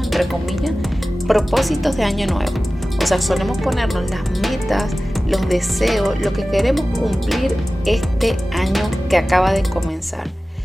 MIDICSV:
0, 0, Header, 1, 6, 480
1, 0, Start_track
1, 0, Tempo, 359281
1, 1130, Time_signature, 4, 2, 24, 8
1, 13228, End_track
2, 0, Start_track
2, 0, Title_t, "Analog synth pad"
2, 0, Program_c, 0, 89
2, 0, Note_on_c, 0, 58, 89
2, 0, Note_on_c, 0, 65, 80
2, 0, Note_on_c, 0, 72, 82
2, 0, Note_on_c, 0, 73, 94
2, 1078, Note_off_c, 0, 73, 0
2, 1079, Note_off_c, 0, 58, 0
2, 1080, Note_off_c, 0, 72, 0
2, 1131, Note_on_c, 0, 55, 84
2, 1133, Note_on_c, 0, 67, 95
2, 8757, Note_off_c, 0, 55, 0
2, 8759, Note_off_c, 0, 65, 0
2, 8759, Note_off_c, 0, 67, 0
2, 8804, Note_on_c, 0, 65, 79
2, 8805, Note_on_c, 0, 72, 82
2, 8806, Note_on_c, 0, 73, 99
2, 8809, Note_on_c, 0, 58, 89
2, 13228, Note_off_c, 0, 58, 0
2, 13228, Note_off_c, 0, 65, 0
2, 13228, Note_off_c, 0, 72, 0
2, 13228, Note_off_c, 0, 73, 0
2, 13228, End_track
3, 0, Start_track
3, 0, Title_t, "Synth texture"
3, 0, Program_c, 1, 99
3, 1116, Note_on_c, 1, 67, 86
3, 1118, Note_on_c, 1, 55, 86
3, 13228, Note_off_c, 1, 55, 0
3, 13228, Note_off_c, 1, 67, 0
3, 13228, End_track
4, 0, Start_track
4, 0, Title_t, "Kalimba"
4, 0, Program_c, 2, 108
4, 166, Note_on_c, 2, 53, 83
4, 307, Note_off_c, 2, 53, 0
4, 409, Note_on_c, 2, 60, 107
4, 626, Note_off_c, 2, 60, 0
4, 652, Note_on_c, 2, 65, 78
4, 868, Note_off_c, 2, 65, 0
4, 891, Note_on_c, 2, 60, 82
4, 1107, Note_off_c, 2, 60, 0
4, 1134, Note_on_c, 2, 53, 81
4, 1271, Note_off_c, 2, 53, 0
4, 1614, Note_on_c, 2, 53, 78
4, 2549, Note_off_c, 2, 53, 0
4, 3055, Note_on_c, 2, 58, 83
4, 3281, Note_off_c, 2, 58, 0
4, 3537, Note_on_c, 2, 51, 76
4, 3762, Note_off_c, 2, 51, 0
4, 4020, Note_on_c, 2, 53, 85
4, 4154, Note_off_c, 2, 53, 0
4, 4496, Note_on_c, 2, 53, 81
4, 5430, Note_off_c, 2, 53, 0
4, 5934, Note_on_c, 2, 58, 82
4, 6161, Note_off_c, 2, 58, 0
4, 6410, Note_on_c, 2, 51, 83
4, 6639, Note_off_c, 2, 51, 0
4, 6891, Note_on_c, 2, 53, 85
4, 7030, Note_off_c, 2, 53, 0
4, 7369, Note_on_c, 2, 53, 79
4, 8306, Note_off_c, 2, 53, 0
4, 8811, Note_on_c, 2, 58, 83
4, 9039, Note_off_c, 2, 58, 0
4, 9291, Note_on_c, 2, 51, 78
4, 9519, Note_off_c, 2, 51, 0
4, 9773, Note_on_c, 2, 53, 84
4, 9911, Note_off_c, 2, 53, 0
4, 10254, Note_on_c, 2, 53, 81
4, 11189, Note_off_c, 2, 53, 0
4, 11692, Note_on_c, 2, 58, 88
4, 11920, Note_off_c, 2, 58, 0
4, 12177, Note_on_c, 2, 51, 78
4, 12402, Note_off_c, 2, 51, 0
4, 12654, Note_on_c, 2, 53, 85
4, 12791, Note_off_c, 2, 53, 0
4, 13134, Note_on_c, 2, 53, 80
4, 13228, Note_off_c, 2, 53, 0
4, 13228, End_track
5, 0, Start_track
5, 0, Title_t, "Detuned saw bass"
5, 0, Program_c, 3, 39
5, 0, Note_on_c, 3, 36, 108
5, 892, Note_on_c, 3, 37, 91
5, 912, Note_off_c, 3, 36, 0
5, 1113, Note_off_c, 3, 37, 0
5, 1126, Note_on_c, 3, 29, 102
5, 2313, Note_off_c, 3, 29, 0
5, 2335, Note_on_c, 3, 31, 101
5, 2579, Note_on_c, 3, 27, 105
5, 2599, Note_off_c, 3, 31, 0
5, 3280, Note_off_c, 3, 27, 0
5, 3774, Note_on_c, 3, 31, 108
5, 4839, Note_off_c, 3, 31, 0
5, 4862, Note_on_c, 3, 36, 81
5, 4966, Note_off_c, 3, 36, 0
5, 4971, Note_on_c, 3, 29, 107
5, 6156, Note_off_c, 3, 29, 0
5, 6173, Note_on_c, 3, 31, 103
5, 6409, Note_on_c, 3, 27, 106
5, 6430, Note_off_c, 3, 31, 0
5, 7115, Note_off_c, 3, 27, 0
5, 7608, Note_on_c, 3, 31, 107
5, 8571, Note_on_c, 3, 32, 94
5, 8591, Note_off_c, 3, 31, 0
5, 8792, Note_off_c, 3, 32, 0
5, 8807, Note_on_c, 3, 34, 101
5, 9994, Note_off_c, 3, 34, 0
5, 10011, Note_on_c, 3, 36, 106
5, 10250, Note_on_c, 3, 32, 108
5, 10270, Note_off_c, 3, 36, 0
5, 10955, Note_off_c, 3, 32, 0
5, 11450, Note_on_c, 3, 36, 102
5, 12517, Note_off_c, 3, 36, 0
5, 12533, Note_on_c, 3, 29, 81
5, 12641, Note_off_c, 3, 29, 0
5, 12651, Note_on_c, 3, 34, 106
5, 13228, Note_off_c, 3, 34, 0
5, 13228, End_track
6, 0, Start_track
6, 0, Title_t, "Drums"
6, 46, Note_on_c, 9, 54, 41
6, 165, Note_on_c, 9, 38, 116
6, 165, Note_on_c, 9, 42, 82
6, 180, Note_off_c, 9, 54, 0
6, 291, Note_on_c, 9, 54, 39
6, 299, Note_off_c, 9, 38, 0
6, 299, Note_off_c, 9, 42, 0
6, 406, Note_on_c, 9, 37, 66
6, 406, Note_on_c, 9, 42, 69
6, 424, Note_off_c, 9, 54, 0
6, 539, Note_off_c, 9, 37, 0
6, 539, Note_off_c, 9, 42, 0
6, 646, Note_on_c, 9, 37, 58
6, 646, Note_on_c, 9, 42, 83
6, 780, Note_off_c, 9, 37, 0
6, 780, Note_off_c, 9, 42, 0
6, 888, Note_on_c, 9, 42, 69
6, 1021, Note_off_c, 9, 42, 0
6, 1126, Note_on_c, 9, 36, 116
6, 1128, Note_on_c, 9, 42, 85
6, 1260, Note_off_c, 9, 36, 0
6, 1261, Note_off_c, 9, 42, 0
6, 1370, Note_on_c, 9, 37, 57
6, 1370, Note_on_c, 9, 42, 42
6, 1370, Note_on_c, 9, 54, 67
6, 1503, Note_off_c, 9, 37, 0
6, 1503, Note_off_c, 9, 42, 0
6, 1503, Note_off_c, 9, 54, 0
6, 1609, Note_on_c, 9, 42, 87
6, 1743, Note_off_c, 9, 42, 0
6, 1847, Note_on_c, 9, 36, 60
6, 1850, Note_on_c, 9, 42, 65
6, 1973, Note_on_c, 9, 54, 37
6, 1981, Note_off_c, 9, 36, 0
6, 1984, Note_off_c, 9, 42, 0
6, 2092, Note_on_c, 9, 38, 124
6, 2092, Note_on_c, 9, 42, 84
6, 2106, Note_off_c, 9, 54, 0
6, 2225, Note_off_c, 9, 38, 0
6, 2225, Note_off_c, 9, 42, 0
6, 2332, Note_on_c, 9, 42, 73
6, 2466, Note_off_c, 9, 42, 0
6, 2572, Note_on_c, 9, 42, 82
6, 2705, Note_off_c, 9, 42, 0
6, 2812, Note_on_c, 9, 42, 75
6, 2945, Note_off_c, 9, 42, 0
6, 3051, Note_on_c, 9, 36, 127
6, 3053, Note_on_c, 9, 42, 82
6, 3184, Note_off_c, 9, 36, 0
6, 3187, Note_off_c, 9, 42, 0
6, 3294, Note_on_c, 9, 37, 58
6, 3294, Note_on_c, 9, 42, 42
6, 3294, Note_on_c, 9, 54, 66
6, 3413, Note_on_c, 9, 36, 114
6, 3428, Note_off_c, 9, 37, 0
6, 3428, Note_off_c, 9, 42, 0
6, 3428, Note_off_c, 9, 54, 0
6, 3534, Note_on_c, 9, 42, 88
6, 3547, Note_off_c, 9, 36, 0
6, 3668, Note_off_c, 9, 42, 0
6, 3773, Note_on_c, 9, 36, 67
6, 3773, Note_on_c, 9, 42, 66
6, 3896, Note_on_c, 9, 54, 34
6, 3906, Note_off_c, 9, 36, 0
6, 3907, Note_off_c, 9, 42, 0
6, 4015, Note_on_c, 9, 38, 127
6, 4015, Note_on_c, 9, 42, 83
6, 4030, Note_off_c, 9, 54, 0
6, 4138, Note_on_c, 9, 54, 17
6, 4149, Note_off_c, 9, 38, 0
6, 4149, Note_off_c, 9, 42, 0
6, 4176, Note_off_c, 9, 54, 0
6, 4176, Note_on_c, 9, 54, 20
6, 4195, Note_on_c, 9, 37, 68
6, 4215, Note_off_c, 9, 54, 0
6, 4215, Note_on_c, 9, 54, 23
6, 4254, Note_off_c, 9, 54, 0
6, 4254, Note_on_c, 9, 42, 70
6, 4254, Note_on_c, 9, 54, 27
6, 4295, Note_off_c, 9, 54, 0
6, 4295, Note_on_c, 9, 54, 29
6, 4328, Note_off_c, 9, 37, 0
6, 4333, Note_off_c, 9, 54, 0
6, 4333, Note_on_c, 9, 54, 32
6, 4388, Note_off_c, 9, 42, 0
6, 4467, Note_off_c, 9, 54, 0
6, 4494, Note_on_c, 9, 37, 54
6, 4494, Note_on_c, 9, 42, 84
6, 4627, Note_off_c, 9, 37, 0
6, 4627, Note_off_c, 9, 42, 0
6, 4734, Note_on_c, 9, 42, 74
6, 4867, Note_off_c, 9, 42, 0
6, 4971, Note_on_c, 9, 36, 127
6, 4973, Note_on_c, 9, 42, 88
6, 5105, Note_off_c, 9, 36, 0
6, 5107, Note_off_c, 9, 42, 0
6, 5214, Note_on_c, 9, 37, 56
6, 5214, Note_on_c, 9, 42, 40
6, 5214, Note_on_c, 9, 54, 67
6, 5348, Note_off_c, 9, 37, 0
6, 5348, Note_off_c, 9, 42, 0
6, 5348, Note_off_c, 9, 54, 0
6, 5452, Note_on_c, 9, 42, 85
6, 5586, Note_off_c, 9, 42, 0
6, 5690, Note_on_c, 9, 36, 65
6, 5690, Note_on_c, 9, 42, 65
6, 5811, Note_on_c, 9, 54, 34
6, 5823, Note_off_c, 9, 36, 0
6, 5823, Note_off_c, 9, 42, 0
6, 5928, Note_on_c, 9, 38, 124
6, 5928, Note_on_c, 9, 42, 87
6, 5945, Note_off_c, 9, 54, 0
6, 6062, Note_off_c, 9, 38, 0
6, 6062, Note_off_c, 9, 42, 0
6, 6167, Note_on_c, 9, 42, 72
6, 6301, Note_off_c, 9, 42, 0
6, 6407, Note_on_c, 9, 42, 86
6, 6541, Note_off_c, 9, 42, 0
6, 6647, Note_on_c, 9, 42, 70
6, 6780, Note_off_c, 9, 42, 0
6, 6884, Note_on_c, 9, 42, 80
6, 6888, Note_on_c, 9, 36, 127
6, 7018, Note_off_c, 9, 42, 0
6, 7021, Note_off_c, 9, 36, 0
6, 7126, Note_on_c, 9, 37, 52
6, 7126, Note_on_c, 9, 42, 39
6, 7126, Note_on_c, 9, 54, 69
6, 7188, Note_off_c, 9, 37, 0
6, 7188, Note_on_c, 9, 37, 43
6, 7249, Note_off_c, 9, 37, 0
6, 7249, Note_on_c, 9, 37, 35
6, 7250, Note_on_c, 9, 36, 115
6, 7259, Note_off_c, 9, 42, 0
6, 7259, Note_off_c, 9, 54, 0
6, 7306, Note_off_c, 9, 37, 0
6, 7306, Note_on_c, 9, 37, 28
6, 7364, Note_on_c, 9, 42, 83
6, 7384, Note_off_c, 9, 36, 0
6, 7440, Note_off_c, 9, 37, 0
6, 7498, Note_off_c, 9, 42, 0
6, 7606, Note_on_c, 9, 42, 61
6, 7608, Note_on_c, 9, 36, 64
6, 7730, Note_on_c, 9, 54, 36
6, 7740, Note_off_c, 9, 42, 0
6, 7742, Note_off_c, 9, 36, 0
6, 7847, Note_on_c, 9, 38, 127
6, 7847, Note_on_c, 9, 42, 81
6, 7864, Note_off_c, 9, 54, 0
6, 7972, Note_on_c, 9, 54, 37
6, 7981, Note_off_c, 9, 38, 0
6, 7981, Note_off_c, 9, 42, 0
6, 8087, Note_on_c, 9, 37, 60
6, 8087, Note_on_c, 9, 42, 72
6, 8105, Note_off_c, 9, 54, 0
6, 8221, Note_off_c, 9, 37, 0
6, 8221, Note_off_c, 9, 42, 0
6, 8329, Note_on_c, 9, 37, 50
6, 8329, Note_on_c, 9, 42, 79
6, 8462, Note_off_c, 9, 37, 0
6, 8462, Note_off_c, 9, 42, 0
6, 8806, Note_on_c, 9, 36, 118
6, 8807, Note_on_c, 9, 42, 79
6, 8940, Note_off_c, 9, 36, 0
6, 8940, Note_off_c, 9, 42, 0
6, 9047, Note_on_c, 9, 37, 54
6, 9047, Note_on_c, 9, 42, 38
6, 9047, Note_on_c, 9, 54, 72
6, 9180, Note_off_c, 9, 37, 0
6, 9180, Note_off_c, 9, 42, 0
6, 9180, Note_off_c, 9, 54, 0
6, 9287, Note_on_c, 9, 42, 83
6, 9421, Note_off_c, 9, 42, 0
6, 9526, Note_on_c, 9, 36, 61
6, 9527, Note_on_c, 9, 42, 63
6, 9651, Note_on_c, 9, 54, 38
6, 9660, Note_off_c, 9, 36, 0
6, 9661, Note_off_c, 9, 42, 0
6, 9770, Note_on_c, 9, 38, 120
6, 9770, Note_on_c, 9, 42, 77
6, 9785, Note_off_c, 9, 54, 0
6, 9903, Note_off_c, 9, 38, 0
6, 9903, Note_off_c, 9, 42, 0
6, 10012, Note_on_c, 9, 42, 66
6, 10146, Note_off_c, 9, 42, 0
6, 10249, Note_on_c, 9, 42, 78
6, 10383, Note_off_c, 9, 42, 0
6, 10489, Note_on_c, 9, 42, 68
6, 10623, Note_off_c, 9, 42, 0
6, 10728, Note_on_c, 9, 36, 121
6, 10730, Note_on_c, 9, 42, 79
6, 10862, Note_off_c, 9, 36, 0
6, 10864, Note_off_c, 9, 42, 0
6, 10970, Note_on_c, 9, 37, 58
6, 10970, Note_on_c, 9, 42, 38
6, 10970, Note_on_c, 9, 54, 70
6, 11010, Note_off_c, 9, 54, 0
6, 11010, Note_on_c, 9, 54, 57
6, 11049, Note_off_c, 9, 54, 0
6, 11049, Note_on_c, 9, 54, 46
6, 11090, Note_on_c, 9, 36, 100
6, 11103, Note_off_c, 9, 37, 0
6, 11103, Note_off_c, 9, 42, 0
6, 11183, Note_off_c, 9, 54, 0
6, 11209, Note_on_c, 9, 42, 77
6, 11224, Note_off_c, 9, 36, 0
6, 11343, Note_off_c, 9, 42, 0
6, 11449, Note_on_c, 9, 36, 60
6, 11450, Note_on_c, 9, 42, 64
6, 11573, Note_on_c, 9, 54, 38
6, 11583, Note_off_c, 9, 36, 0
6, 11583, Note_off_c, 9, 42, 0
6, 11690, Note_on_c, 9, 38, 117
6, 11690, Note_on_c, 9, 42, 81
6, 11707, Note_off_c, 9, 54, 0
6, 11812, Note_on_c, 9, 54, 41
6, 11824, Note_off_c, 9, 38, 0
6, 11824, Note_off_c, 9, 42, 0
6, 11928, Note_on_c, 9, 37, 63
6, 11928, Note_on_c, 9, 42, 67
6, 11945, Note_off_c, 9, 54, 0
6, 12062, Note_off_c, 9, 37, 0
6, 12062, Note_off_c, 9, 42, 0
6, 12167, Note_on_c, 9, 37, 54
6, 12167, Note_on_c, 9, 42, 77
6, 12301, Note_off_c, 9, 37, 0
6, 12301, Note_off_c, 9, 42, 0
6, 12408, Note_on_c, 9, 42, 65
6, 12542, Note_off_c, 9, 42, 0
6, 12650, Note_on_c, 9, 36, 111
6, 12771, Note_on_c, 9, 42, 77
6, 12783, Note_off_c, 9, 36, 0
6, 12889, Note_off_c, 9, 42, 0
6, 12889, Note_on_c, 9, 37, 57
6, 12889, Note_on_c, 9, 42, 38
6, 12889, Note_on_c, 9, 54, 72
6, 13022, Note_off_c, 9, 37, 0
6, 13022, Note_off_c, 9, 42, 0
6, 13022, Note_off_c, 9, 54, 0
6, 13128, Note_on_c, 9, 42, 84
6, 13228, Note_off_c, 9, 42, 0
6, 13228, End_track
0, 0, End_of_file